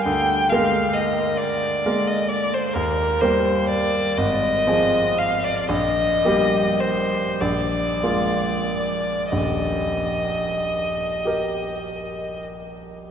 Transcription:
0.04 0.49 D2 medium
0.04 0.51 G5 medium
0.49 1.81 G#3 soft
0.49 1.81 A#3 soft
0.49 1.82 A#4 soft
0.49 0.95 F5 medium
0.93 1.39 D#5 medium
1.38 2.09 D5 medium
1.86 2.72 G#3 soft
1.86 2.72 A#3 soft
1.86 2.72 A#4 soft
2.08 2.30 D#5 medium
2.29 2.55 D5 medium
2.54 2.75 C5 medium
2.74 3.20 D#2 medium
2.74 3.22 A#4 medium
3.20 4.14 G3 soft
3.20 4.14 A#3 soft
3.20 4.14 A#4 soft
3.20 3.68 C5 medium
3.69 4.19 D5 medium
4.17 4.65 G#1 soft
4.17 5.20 D#5 medium
4.67 5.65 F3 soft
4.67 5.65 C4 soft
4.67 5.66 G#4 soft
5.18 5.45 F5 medium
5.44 5.69 D5 medium
5.69 6.22 A#1 medium
5.69 6.82 D#5 medium
6.25 7.37 G3 soft
6.25 7.36 A#3 soft
6.25 7.37 G4 soft
6.80 7.42 C5 medium
7.41 8.01 A#1 soft
7.41 9.30 D5 medium
8.03 9.29 G#3 soft
8.03 9.30 A#3 soft
8.03 9.30 F4 soft
9.31 12.47 D#1 soft
9.31 12.46 A#1 soft
9.31 12.45 D#5 medium
11.25 13.10 G4 soft
11.25 13.10 A#4 soft
11.25 13.10 D#5 soft

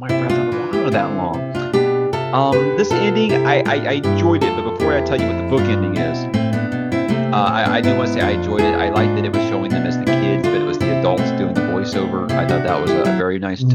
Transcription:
0.09 0.42 C3 medium
0.09 0.29 C4 medium
0.09 0.29 E4 medium
0.30 0.69 D4 medium
0.30 0.69 F4 medium
0.52 0.84 E3 medium
0.73 0.91 E4 medium
0.73 0.92 G4 medium
0.92 1.25 D3 medium
0.92 1.49 C4 medium
0.92 1.50 E4 medium
1.34 1.65 C3 medium
1.55 1.73 D4 medium
1.55 1.73 F4 medium
1.73 2.05 B2 medium
1.73 2.10 D4 medium
1.73 2.10 G4 medium
2.13 2.44 C3 medium
2.13 2.49 F4 medium
2.13 2.50 A4 medium
2.52 2.83 D3 medium
2.52 2.88 G4 medium
2.52 2.89 B4 medium
2.91 3.21 B2 medium
2.91 3.26 F4 medium
2.91 3.27 A4 medium
3.29 3.59 C3 medium
3.29 3.64 E4 medium
3.29 3.65 G4 medium
3.65 3.96 A2 medium
3.65 4.01 D4 medium
3.65 4.02 F4 medium
4.03 4.35 G2 medium
4.03 4.40 E4 medium
4.03 4.41 G4 medium
4.41 4.73 F2 medium
4.41 4.79 F4 medium
4.41 4.79 A4 medium
4.80 5.12 E2 medium
4.80 5.17 E4 medium
4.80 5.17 G4 medium
5.18 5.50 F2 medium
5.18 5.56 C4 medium
5.18 5.56 E4 medium
5.57 5.89 G2 medium
5.57 5.94 D4 medium
5.57 5.95 F4 medium
5.96 6.27 B2 medium
5.96 6.32 C4 medium
5.96 6.33 E4 medium
6.34 6.64 A2 medium
6.34 6.52 A3 medium
6.34 6.52 C4 medium
6.53 6.88 B3 medium
6.53 6.89 D4 medium
6.72 7.02 B2 medium
6.92 7.07 C4 medium
6.92 7.10 E4 medium
7.08 7.39 C3 medium
7.08 7.61 A3 medium
7.08 7.62 C4 medium
7.46 7.76 A2 medium
7.66 7.83 B3 medium
7.66 7.84 D4 medium
7.83 8.14 G#2 medium
7.83 8.19 B3 medium
7.83 8.19 E4 medium
8.20 8.51 F2 medium
8.20 8.56 D4 medium
8.20 8.56 F4 medium
8.59 8.89 E2 medium
8.59 8.94 E4 medium
8.59 8.94 G#4 medium
8.96 9.26 G#2 medium
8.96 9.31 D4 medium
8.96 9.31 F4 medium
9.34 9.63 A2 medium
9.34 9.68 C4 medium
9.34 9.69 E4 medium
9.70 10.00 B2 medium
9.70 10.05 B3 medium
9.70 10.05 D4 medium
10.07 10.37 C3 medium
10.07 10.42 C4 medium
10.07 10.42 E4 medium
10.44 10.74 D3 medium
10.44 10.79 D4 medium
10.44 10.79 F4 medium
10.80 11.10 C3 medium
10.80 11.16 C4 medium
10.80 11.16 E4 medium
11.17 11.48 B2 medium
11.17 11.53 A3 medium
11.17 11.53 C4 medium
11.55 11.85 A2 medium
11.55 11.90 B3 medium
11.55 11.91 D4 medium
11.92 12.22 B2 medium
11.92 12.27 A3 medium
11.92 12.28 C4 medium
12.29 12.59 C3 medium
12.29 12.47 C4 medium
12.29 12.48 E4 loud
12.49 12.84 D4 medium
12.49 12.85 F#4 medium
12.68 12.98 D3 medium
12.87 13.03 E4 medium
12.87 13.05 G4 medium
13.05 13.21 F#3 medium
13.05 13.21 C4 medium
13.05 13.21 E4 loud

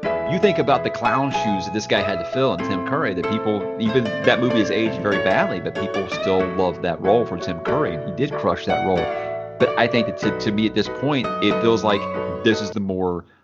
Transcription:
0.03 0.86 E2 loud
0.03 0.68 E4 loud
0.03 0.68 G#4 loud
0.03 0.66 B4 loud
0.03 0.70 E5 loud
0.43 1.07 E5 medium
0.68 1.05 E4 medium
0.68 1.06 G#4 medium
0.68 1.04 B4 medium
0.68 1.05 E5 medium
1.05 1.32 E4 soft
1.05 1.32 G#4 soft
1.05 1.32 E5 medium
1.05 1.32 G#5 medium
1.31 2.14 B1 medium
1.31 1.95 E4 medium
1.31 1.95 G#4 medium
1.31 1.93 B4 medium
1.31 1.96 E5 medium
1.31 1.98 G#5 medium
1.94 2.32 E4 medium
1.94 2.32 G#4 medium
1.94 2.31 B4 medium
1.94 2.31 E5 medium
1.94 2.43 E5 medium
2.32 2.59 E4 soft
2.32 2.59 G#4 soft
2.32 2.59 E5 medium
2.58 3.41 A1 medium
2.58 3.22 C4 medium
2.58 3.23 E4 loud
2.58 3.24 A4 medium
2.58 3.21 C5 medium
3.22 3.59 C4 medium
3.22 3.59 E4 medium
3.22 3.88 A4 medium
3.22 3.58 A4 medium
3.22 3.59 C5 medium
3.59 3.85 C4 soft
3.59 3.86 E4 soft
3.59 3.86 A4 soft
3.85 4.51 E2 medium
3.85 4.48 C4 medium
3.85 4.49 E4 medium
3.85 4.50 A4 medium
3.85 4.47 C5 medium
3.85 3.94 C5 medium
4.05 4.23 D5 medium
4.24 4.89 D5 medium
4.48 4.86 C4 medium
4.48 4.85 E4 medium
4.48 4.84 A4 medium
4.48 4.86 C5 medium
4.48 4.89 C5 medium
4.85 4.98 B1 medium
4.85 5.14 C4 soft
4.85 5.12 E4 medium
4.85 5.12 A4 medium
4.85 5.17 C5 medium
4.99 5.12 A1 medium
5.12 5.79 A1 medium
5.12 5.76 E4 medium
5.12 5.77 F#4 loud
5.12 5.76 A4 medium
5.12 5.32 C#5 medium
5.12 5.77 C#5 medium
5.31 5.78 E5 loud
5.75 6.39 E4 medium
5.75 6.39 F#4 medium
5.75 6.39 A4 medium
5.75 5.94 C#5 medium
5.75 6.39 C#5 medium
5.94 5.99 D5 medium
6.12 6.31 E2 medium
6.12 7.36 E5 loud
6.39 7.23 E2 medium
6.39 7.04 E4 medium
6.39 7.05 F#4 medium
6.39 7.04 A4 medium
6.39 7.04 C#5 medium
7.04 7.41 E4 medium
7.04 7.40 F#4 medium
7.04 7.41 A4 medium
7.04 7.38 C#5 medium
7.40 7.66 E4 soft
7.40 7.66 F#4 medium
7.40 7.67 C#5 medium
7.66 8.34 D2 medium
7.66 8.30 E4 medium
7.66 8.32 F#4 medium
7.66 8.30 A4 medium
7.66 8.31 D5 loud
8.31 8.69 E4 medium
8.31 8.69 F#4 medium
8.31 8.68 A4 medium
8.31 8.68 D5 medium
8.69 8.86 A1 medium
8.69 8.95 E4 soft
8.69 8.95 F#4 soft
8.69 8.95 D5 soft
8.69 8.97 F#5 medium
8.95 9.79 A1 medium
8.95 9.59 E4 medium
8.95 9.61 F#4 medium
8.95 9.59 A4 medium
8.95 9.60 D5 loud
8.95 9.60 E5 medium
9.60 9.96 E4 medium
9.60 9.95 F#4 medium
9.60 9.95 A4 medium
9.60 9.95 D5 medium
9.60 9.94 D5 medium
9.95 10.22 E4 soft
9.95 10.22 F#4 medium
9.95 10.07 C#5 medium
9.95 10.23 D5 medium
10.22 10.88 B1 loud
10.22 10.85 D#4 medium
10.22 10.85 F#4 loud
10.22 10.86 A4 medium
10.22 10.85 B4 medium
10.85 11.24 D#4 medium
10.85 11.23 F#4 medium
10.85 11.22 A4 medium
10.85 11.23 B4 medium
11.23 11.41 F#2 medium
11.23 11.49 D#4 soft
11.23 11.49 F#4 soft
11.23 11.49 A4 medium
11.23 11.50 D#5 medium
11.49 12.34 F#2 medium
11.49 12.13 D#4 medium
11.49 12.14 F#4 medium
11.49 12.15 A4 medium
11.49 12.13 B4 medium
11.49 11.89 D#5 medium
11.89 12.55 C#5 medium
12.14 12.52 D#4 medium
12.14 12.51 F#4 medium
12.14 12.50 A4 medium
12.14 12.51 B4 medium
12.51 12.73 D#4 soft
12.51 12.73 F#4 soft
12.51 12.73 A4 soft
12.55 12.73 B4 medium

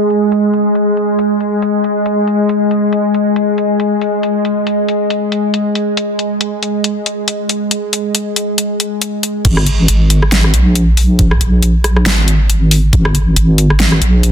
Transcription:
0.00 9.50 G#3 medium
0.10 closed hi-hat medium
0.32 closed hi-hat medium
0.54 closed hi-hat soft
0.75 closed hi-hat medium
0.97 closed hi-hat soft
1.19 closed hi-hat medium
1.41 closed hi-hat soft
1.62 closed hi-hat medium
1.84 closed hi-hat soft
2.06 closed hi-hat medium
2.27 closed hi-hat soft
2.49 closed hi-hat medium
2.71 closed hi-hat soft
2.93 closed hi-hat medium
3.14 closed hi-hat soft
3.36 closed hi-hat medium
3.58 closed hi-hat soft
3.80 closed hi-hat medium
4.01 closed hi-hat soft
4.23 closed hi-hat medium
4.45 closed hi-hat soft
4.67 closed hi-hat medium
4.89 closed hi-hat soft
5.10 closed hi-hat medium
5.32 closed hi-hat soft
5.54 closed hi-hat medium
5.75 closed hi-hat soft
5.97 closed hi-hat medium
6.19 closed hi-hat soft
6.41 closed hi-hat medium
6.63 closed hi-hat soft
6.84 closed hi-hat medium
7.06 closed hi-hat soft
7.28 closed hi-hat medium
7.49 closed hi-hat soft
7.71 closed hi-hat medium
7.93 closed hi-hat medium
8.15 closed hi-hat medium
8.36 closed hi-hat soft
8.58 closed hi-hat medium
8.80 closed hi-hat medium
9.02 closed hi-hat medium
9.23 closed hi-hat medium
9.45 9.87 G#1 loud
9.45 kick loud
9.45 closed hi-hat medium
9.45 crash loud
9.57 cross-stick medium
9.66 closed hi-hat medium
9.88 10.52 G#1 loud
9.88 closed hi-hat medium
10.10 closed hi-hat medium
10.22 cross-stick medium
10.32 snare loud
10.32 closed hi-hat medium
10.44 cross-stick medium
10.54 11.39 A#1 loud
10.54 closed hi-hat medium
10.75 closed hi-hat medium
10.97 open hi-hat loud
11.19 kick loud
11.19 closed hi-hat medium
11.31 cross-stick medium
11.41 12.04 A#1 loud
11.41 closed hi-hat medium
11.63 closed hi-hat medium
11.84 cross-stick medium
11.84 closed hi-hat medium
11.97 cross-stick medium
12.06 12.91 G#1 loud
12.06 snare loud
12.06 closed hi-hat medium
12.28 closed hi-hat medium
12.50 closed hi-hat medium
12.71 open hi-hat medium
12.93 13.35 G#1 loud
12.93 kick loud
12.93 closed hi-hat medium
13.05 cross-stick medium
13.15 closed hi-hat medium
13.36 14.00 G#1 loud
13.36 closed hi-hat medium
13.58 closed hi-hat medium
13.70 cross-stick medium
13.80 snare loud
13.80 closed hi-hat medium
13.92 cross-stick medium
14.01 14.31 A#1 loud
14.01 closed hi-hat medium
14.23 closed hi-hat medium

